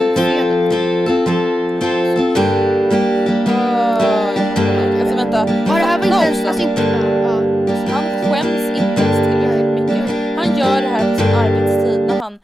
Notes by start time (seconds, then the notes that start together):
Already playing: A4
0.00 C4 F4
0.16 F3 C4 F4 A4
0.70 F3 C4 F4 A4
1.06 C4 F4 A4
1.26 F3 C4 F4 A4
1.81 F3 C4 F4 A4
2.16 C4 F4 A4
2.35 G2 D3 G3 A#3 D4 G4
2.90 G3 A#3 D4 G4
3.26 G3 A#3 D4 G4
3.46 G3 A#3 D4 G4
4.00 G3 A#3 D4 G4
4.36 G3 A#3 D4 G4
4.56 G2 D3 G3 A#3 D4 G4
5.47 G3 A#3 D4 G4
5.66 G3 A#3 D4 G4
6.02 G3 A#3 D4 G4
6.21 G3 A#3 D4 G4
6.57 G3 A#3 D4 G4
6.76 G2 D3 G3 A#3 D4 G4
7.67 G3 A#3 D4 G4
7.86 G3 A#3 D4 G4
8.22 G3 A#3 D4 G4
8.41 G3 A#3 D4 G4
8.77 G3 A#3 D4 G4
8.96 G2 D3 G3 A#3 D4 G4
9.88 G3 A#3 D4 G4
10.07 G3 A#3 D4 G4
10.43 G3 A#3 D4 G4
10.63 G3 A#3 D4 G4
10.99 G3 A#3 D4 G4
11.18 G2 D3 G3 A#3 D4 G4
12.09 G3 A#3 D4 G4